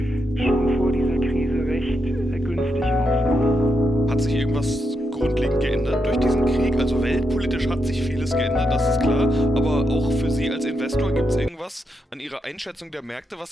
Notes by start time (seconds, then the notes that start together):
Already playing: G#1 B3 C#4 D#4 G#4
0.40 B3 C#4
0.45 E1 F#4 G#4
1.89 F#1
2.58 G#4 C#5
2.82 A#1 C#5 F#5
3.06 B4 E5
3.26 B3 C#4
3.31 A1 D#4 G4
3.41 G#4
4.75 muted fingered electric bass stroke
5.21 G#1 F#4 B4
5.45 G#4 C#5
5.93 A4 D#5
6.13 B3 C#4
6.17 E1 F#4
6.22 G4
6.28 G#4
7.61 F#1
8.31 B4 E5
8.55 A#1 C#5 F#5
8.79 B4 E5
8.98 B3 C#4
9.03 A1 D#4
9.07 G#4
10.46 muted fingered electric bass stroke
10.93 G#1 G#4 C#5
11.16 F#4 B4